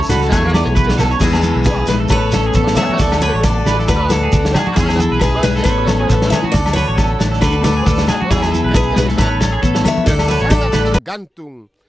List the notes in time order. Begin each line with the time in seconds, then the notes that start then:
Already playing: E3 C#4 E4
0.09 C#2 F#4 A4 B4, snare, high conga, low conga, shekere
0.21 A4, snare, shekere
0.30 E2 E3 B3 E4 F#4 G#4 C#5, muted clean electric guitar stroke, kick, snare, low agogo, shekere
0.44 high conga
0.53 B3 D5, snare, high conga, low agogo
0.65 B1 C#5, shekere
0.74 E3 F#4 B4, kick, shekere
0.89 snare
0.97 A4, snare, high conga, low conga, low agogo, shekere
1.10 C#5, shekere
1.19 E2 E3 G#3 B3 E4 G#4 B4 E5, kick, snare, crash, shekere
1.24 G#4
1.33 snare, low agogo
1.42 B3 A4, high conga, shekere
1.55 B1, muted clean electric guitar stroke
1.64 F#2 G#4 B4, kick, snare, low agogo, shekere
1.86 A#1 G#2 G#4 B4, snare, low conga, shekere
2.00 A4
2.08 A1 A2 A4 B4 C#5 A5, kick, snare, low agogo, shekere
2.31 C#4 A4, snare, high conga, low conga, low agogo, shekere
2.46 G#4
2.54 A1 B3 A4, kick, snare, shekere
2.67 snare
2.75 E3 G#4 C#5 E5, snare, high conga, low conga, low agogo, shekere
2.89 F#4, high conga
2.98 D2 D3 A3 D4 F#4 A4 D5 F#5, kick, snare, shekere
3.12 snare, low agogo
3.20 F#4 A4 B4 C#5, high conga, shekere
3.33 A1 C#5
3.43 D4 A4 D5, kick, snare, low agogo, shekere
3.65 A1 A3 B4, snare, low conga, shekere
3.79 A4, snare
3.88 D2 F#4 B4, kick, snare, low agogo, shekere
4.09 A2 F#4 A4, snare, high conga, low conga, low agogo, shekere
4.23 G#4
4.32 D2 D4, kick, snare, shekere
4.45 snare
4.54 F#4 G#4, snare, high conga, low conga, low agogo, shekere
4.67 F#4, high conga
4.75 E2 E4 G#4 E5 G#5 B5, kick, snare, shekere
4.89 snare, low agogo
4.99 A4, muted clean electric guitar stroke, high conga, shekere
5.11 B1 B4
5.20 F#2 G#4 B4, kick, snare, low agogo, shekere
5.43 B1 G#2 G#4 B4, snare, low conga, shekere
5.56 A4, snare
5.64 A1 A2 E3 B3 C#4 A4 B4 C#5 A5, kick, snare, low agogo, shekere
5.68 E4
5.87 C#4 A4, snare, high conga, low conga, low agogo, shekere
6.00 G#4
6.09 A1 A4 B4, kick, snare, shekere
6.22 snare
6.30 E3 G#4 C#5 E5, snare, high conga, low conga, low agogo, shekere
6.44 F#4, high conga
6.52 D2 D3 D4 A4 D5, muted clean electric guitar stroke, kick, snare, shekere
6.56 F#5
6.66 snare, high conga, low agogo
6.73 F#4 A4 B4 C#5, high conga, low conga, shekere
6.88 A1 C#5
6.96 B3 A4, kick, snare, low agogo, shekere
7.19 A1 A3, snare, low conga, shekere
7.32 A4, snare
7.41 D2 F#4 A4 B4 D5, kick, snare, low agogo, shekere
7.63 A2 A4 B4 D5, snare, high conga, low conga, low agogo, shekere
7.77 G#4
7.86 D2 D4 A4, kick, snare, shekere
7.98 snare
8.08 F#4 G#4, snare, high conga, low conga, low agogo, shekere
8.21 F#4, high conga
8.29 E2 E4 G#4 E5 G#5 B5, kick, snare, shekere
8.42 snare, low agogo
8.52 B3 A4, high conga, shekere
8.64 B1 B4
8.74 F#2 G#4 B4, kick, snare, low agogo, shekere
8.96 B1 G#2 G#4 B4, snare, low conga, shekere
9.08 A4, snare
9.18 A1 A4 B4 C#5 A5, muted clean electric guitar stroke, kick, snare, low agogo, shekere
9.40 A4, snare, high conga, low conga, low agogo, shekere
9.52 G#4
9.62 A1 B3 A4, kick, shekere
9.75 snare
9.84 E3 C#5 E5, snare, high conga, low conga, low agogo, shekere
9.96 muted clean electric guitar stroke, high conga
10.04 D2 D3 A4 D5 F#5, kick, snare, shekere
10.08 D5
10.19 snare, low agogo
10.28 F#4 A4 B4 C#5, high conga, shekere
10.40 A1 C#5
10.50 D4 A4 D5, kick, snare, low agogo, shekere
10.72 A1 A3 B4, snare, low conga, shekere
10.84 A4, snare
10.94 D2 F#4 B4, kick, snare, low agogo, shekere